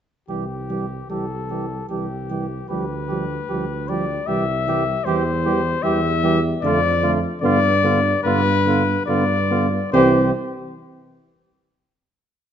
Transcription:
0.29 C2 E3 G3 G4
0.70 E3 G3 G4
1.10 C2 E3 G3 G4 A4
1.50 E3 G3 G4
1.89 C2 E3 G3 G4
2.30 E3 G3 G4
2.69 D2 F3 G3 G4 B4
3.08 F3 G3 G4
3.49 D2 F3 G3 G4
3.89 F3 G3 G4 D5
4.27 C2 E3 G3 G4 E5
4.67 E3 G3 G4
5.05 E2 E3 G3 G4 C5
5.44 E3 G3 G4
5.83 E2 E3 G3 G4 E5
6.24 E3 G3 G4
6.62 F2 D3 A3 F4 D5
7.02 D3 A3 F4
7.42 G2 D3 B3 F4 D5
7.83 D3 B3 F4
8.24 G2 D3 B3 F4 B4
8.66 D3 B3 F4
9.06 G2 D3 B3 F4 D5
9.51 D3 B3 F4
9.92 C2 E3 C4 G4 C5

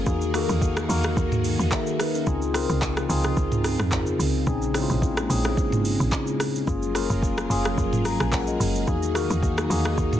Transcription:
Already playing: G#4 A#4
0.06 E2 D#3 A#3 D#4 F#4 G#4, kick, shaker
0.21 shaker
0.34 A#3 D#4 F#4 A4, cross-stick, open hi-hat, shaker
0.42 A#4
0.49 E2, shaker
0.62 kick, shaker
0.77 cross-stick, shaker
0.89 E2 A#3 D#4 F#4 A#4, open hi-hat, shaker
1.04 cross-stick, shaker
1.17 D#2, kick, shaker
1.32 mid tom, shaker
1.44 open hi-hat, shaker
1.59 E2, shaker
1.72 G#4 E5, kick, clap, shaker
1.86 shaker
2.00 D#4 B4, cross-stick, open hi-hat, shaker
2.14 C#4 A#4, shaker
2.26 C#2 C#3 C4 D#4 F4 G#4, kick, shaker
2.42 shaker
2.54 C4 D#4 F4 A#4, cross-stick, open hi-hat, shaker
2.70 C#2, shaker
2.82 kick, clap, shaker
2.97 cross-stick, shaker
3.09 C#2 C4 D#4 F4 G#4, open hi-hat, shaker
3.24 cross-stick, shaker
3.37 C#2, kick, shaker
3.52 mid tom, shaker
3.64 cross-stick, open hi-hat, shaker
3.80 F2, cross-stick, mid tom, shaker
3.92 kick, clap, shaker
4.06 shaker
4.19 C#2, open hi-hat, shaker
4.46 A#1 G#3 A#3 C4 C#4 D#4 G#4, kick, shaker
4.62 shaker
4.74 C4 C#4 D#4 E4, cross-stick, open hi-hat, shaker
4.82 F4
4.90 A#1, shaker
5.02 kick, shaker
5.17 cross-stick, shaker
5.29 A#1 C4 C#4 D#4 G#4, open hi-hat, shaker
5.44 cross-stick, shaker
5.57 G#1, kick, shaker
5.72 mid tom, shaker
5.85 open hi-hat, shaker
6.00 A#1, shaker
6.12 kick, clap, shaker
6.27 shaker
6.40 cross-stick, open hi-hat, shaker
6.55 shaker
6.67 F#1 F#3 A#3 C#4 F4 G#4 A#4, kick, shaker
6.83 shaker
6.95 A#3 C#4 F4 A#4, cross-stick, open hi-hat, shaker
7.10 F#1, shaker
7.23 kick, shaker
7.38 cross-stick, shaker
7.50 F#1 A#3 C#4 F4 G#4, open hi-hat, shaker
7.65 cross-stick, shaker
7.78 F#1, kick, shaker
7.93 mid tom, shaker
8.05 A#5, cross-stick, open hi-hat, shaker
8.20 A#1 G#5, cross-stick, shaker
8.32 F#5, kick, clap, shaker
8.47 D#5, shaker
8.60 F#1, open hi-hat, shaker
8.75 shaker
8.87 E2 D#3 A#3 D#4 F#4 G#4, kick, shaker
9.03 shaker
9.14 A#3 D#4 F#4 A#4, cross-stick, open hi-hat, shaker
9.30 E2, shaker
9.43 kick, shaker
9.58 cross-stick, shaker
9.70 E2 A#3 D#4 F#4 G#4, open hi-hat, shaker
9.85 cross-stick, shaker
9.98 D#2, kick, shaker
10.13 mid tom, shaker

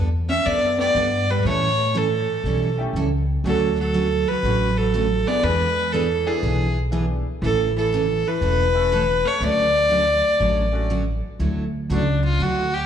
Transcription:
Already playing: E2
0.29 C#4 E5
0.46 F#2 G3 B3 D4 A4 D5
0.78 A3 B3 D4 G4 D5
0.95 G2 G3 B3 D4 A4
1.30 G3 B4
1.41 A2 G3 B4
1.46 E3 G3 A3 C#4 E4 A4 C#5
1.94 E3 G3 C#4 E4 A4
2.44 B1 E3 G3 C#4 E4 A4
2.78 A3 C#4 E4 G4
2.93 C#2 E3 G3 C#4 E4 A4
3.44 D2 D3 F#3 A3 C#4 D4 F#4 A4
3.79 F#3 A4
3.94 D3 F#3 A3 C#4 F#4
4.28 F#3 B4
4.43 A1 D3 F#3 A3 C#4 F#4
4.77 F#3 A4
4.94 D3 F#3 A3 C#4 F#4
5.27 B3 D4 E4 G#4 D5
5.43 E2 E3 G#3 B3 D4 G#4 B4
5.92 E3 B3 D4 G#4 A4
6.26 E3 B3 D4 E4 G#4
6.43 B1 E3 B3 D4 G#4
6.91 E3 B3 D4 E4 G#4
7.42 A1 C#3 E3 A3 C#4 A4
7.77 E3 A4
7.93 C#3 E3 A3 C#4 A4
8.27 E3 B4
8.41 E1 C#3 E3 A3 C#4 A4
8.74 A3 C#4 E4 A4
8.92 C#3 E3 A3 C#4 A4
9.25 A3 C#5
9.40 D2 D3 F#3 A3 C#4 F#4 D5
9.89 D3 F#3 A3 C#4 F#4
10.40 A1 D3 F#3 A3 C#4 F#4
10.72 A3 C#4 D4 F#4
10.90 D3 F#3 A3 C#4 F#4
11.39 D2 D3 F#3 A3 E4 F#4
11.90 C#2 D3 F#3 A3 D4 E4 F#4
12.25 F4
12.39 D2 D3 F#3 A3 E4 F#4
12.73 G4

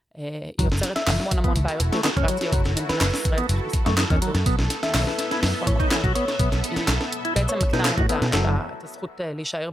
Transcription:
0.59 F#1 F#3 E4 F#4 A4, kick, closed hi-hat
0.72 F#1, snare
0.83 snare, closed hi-hat
0.96 E5, snare, closed hi-hat
1.07 F#1 E5, snare, clap, closed hi-hat, open hi-hat
1.20 snare
1.31 kick, closed hi-hat
1.44 B3, kick, closed hi-hat
1.56 C#2, closed hi-hat
1.68 closed hi-hat
1.80 E1, closed hi-hat
1.92 A3, snare, closed hi-hat
2.04 B3, snare, clap, closed hi-hat
2.17 F#1 C#4 C#5, kick, closed hi-hat
2.28 F#3 C#5, closed hi-hat
2.41 snare, closed hi-hat
2.52 F#1 F#3, kick, closed hi-hat
2.65 F#1, snare
2.77 closed hi-hat
2.89 B4, muted picked electric bass stroke, snare, closed hi-hat
3.00 F#1 B4, snare, clap, closed hi-hat
3.14 snare
3.25 kick, closed hi-hat
3.38 B3, closed hi-hat
3.49 F#1, closed hi-hat
3.73 kick, closed hi-hat
3.86 F#2 A3, snare, closed hi-hat
3.98 B3, snare, clap, closed hi-hat
4.10 E2 C#4, kick, closed hi-hat
4.22 F#3, closed hi-hat
4.35 F#2, snare, closed hi-hat
4.46 B1 B3 E5, kick, closed hi-hat
4.59 B1, snare
4.70 snare, closed hi-hat
4.83 E5, snare, closed hi-hat
4.94 B1 E5, snare, clap, closed hi-hat, open hi-hat
5.07 E4 A4 B4, snare
5.18 snare, closed hi-hat
5.31 E4, snare, closed hi-hat
5.43 F#2, snare, closed hi-hat, open hi-hat
5.67 A1 C#5, kick, closed hi-hat
5.79 D#4 C#5, kick, closed hi-hat
5.91 E4, snare, clap, closed hi-hat
6.04 B1 F#4, kick, closed hi-hat
6.15 B3 C#5, closed hi-hat
6.28 C#5, snare, closed hi-hat
6.39 B1 B3, kick, closed hi-hat
6.52 B1, snare, closed hi-hat
6.64 closed hi-hat
6.76 muted picked electric bass stroke, snare, closed hi-hat
6.88 B1, snare, clap, closed hi-hat
7.01 snare
7.12 closed hi-hat
7.25 E4, closed hi-hat
7.36 B1, closed hi-hat
7.49 C#5, closed hi-hat
7.61 kick, closed hi-hat
7.73 B2 D#4 E4 A4 B4, snare, closed hi-hat
7.85 E4, snare, clap, closed hi-hat
7.98 A2 F#4, kick, closed hi-hat
8.09 B3 E4 A4 B4, closed hi-hat
8.22 B2, snare, closed hi-hat
8.33 F#1 F#3 E4 F#4 A4, snare, clap

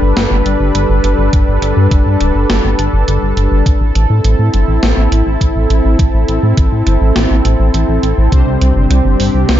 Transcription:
Already playing: G3 D4 A4 B4
0.02 G1
0.16 G1, snare, closed hi-hat
0.31 G1
0.46 G1, closed hi-hat
0.60 G1
0.75 G1, closed hi-hat
0.89 G1
1.04 G1, closed hi-hat
1.18 G1
1.33 G1, kick, closed hi-hat
1.47 G1
1.62 G1, closed hi-hat
1.77 G2
1.91 G1, kick, closed hi-hat
2.06 G2
2.21 D1, closed hi-hat
2.35 G1
2.49 G1, snare, closed hi-hat
2.64 G1
2.79 G1, closed hi-hat
2.93 G1
3.08 G1, closed hi-hat
3.22 G1
3.37 G1, closed hi-hat
3.52 G1
3.66 A1 C4 E4, kick, closed hi-hat
3.81 A1
3.95 A1, closed hi-hat
4.10 A2
4.24 A1, closed hi-hat
4.39 A2
4.54 G1, closed hi-hat
4.68 A1
4.83 A1, snare, closed hi-hat
4.97 A1
5.12 A1, closed hi-hat
5.26 A1
5.41 A1, kick, closed hi-hat
5.56 A1
5.70 A1, closed hi-hat
5.85 A1
5.99 A1, kick, closed hi-hat
6.14 A1
6.28 A1, closed hi-hat
6.43 A2
6.57 A1, kick, closed hi-hat
6.72 A2
6.87 G1, closed hi-hat
7.01 A1
7.16 A1, snare, closed hi-hat
7.30 A1
7.45 A1, closed hi-hat
7.59 A1
7.74 A1, closed hi-hat
7.89 A1
8.03 A1, closed hi-hat
8.18 A1
8.32 C2 C3 G3 C4 D4 G4 C5, kick, closed hi-hat
8.47 C2
8.61 C2, closed hi-hat
8.76 G1 C3 G3 C4 D4 G4 C5
8.90 C2, closed hi-hat
9.05 G1
9.20 G1, open hi-hat
9.34 C2
9.49 C2, snare, closed hi-hat

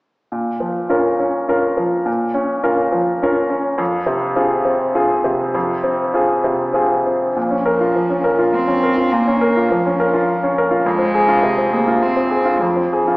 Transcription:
0.32 A#2
0.60 F3
0.89 C#4 F4 A#4
1.20 C#4
1.48 C#4 F4 A#4
1.77 F3
2.06 A#2
2.34 C#4
2.63 C#4 F4 A#4
2.92 F3
3.22 C#4 F4 A#4
3.50 C#4
3.78 F2
4.06 C3
4.36 C4 F4 G#4
4.65 C4
4.95 C4 F4 G#4
5.24 C3
5.54 F2
5.83 C4
6.14 C4 F4 G#4
6.44 C3
6.73 C4 F4 G#4
7.06 C4
7.36 A#2 F3
7.51 C#4
7.66 A#4
7.80 F4
7.96 F3
8.10 C#4
8.24 A#4
8.39 F4
8.55 C4
8.67 C#4
8.83 A#4
8.97 F4
9.12 A#2 A#3
9.27 C#4
9.41 A#4
9.57 F4
9.71 F3
9.86 C#4
10.00 A#4
10.14 F4
10.43 C#4
10.58 A#4
10.71 F4
10.85 F2 G#3
10.98 C4
11.14 G#4
11.28 F4
11.43 C3
11.58 C4
11.73 A#3 G#4
11.88 F4
12.02 C4
12.16 C4
12.30 G#4
12.45 F4
12.60 F2 F3
12.76 C4
12.93 G#4
13.08 F4

